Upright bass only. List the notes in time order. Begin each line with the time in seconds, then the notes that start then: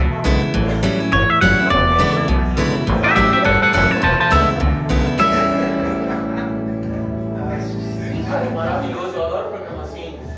Already playing: C#2
0.14 muted upright bass stroke
0.25 B1
0.42 muted upright bass stroke
0.54 A1
1.01 muted upright bass stroke
1.12 G1
1.30 muted upright bass stroke
1.42 F#1
1.71 E1
2.17 muted upright bass stroke
2.28 B1
2.75 muted upright bass stroke
2.87 A1
3.05 muted upright bass stroke
3.16 A1
3.34 muted upright bass stroke
3.46 G1
3.63 muted upright bass stroke
3.74 F#1
3.92 muted upright bass stroke
4.03 E1
4.20 muted upright bass stroke
4.32 D2
4.61 C#2
4.78 muted upright bass stroke
4.90 B1
5.19 A1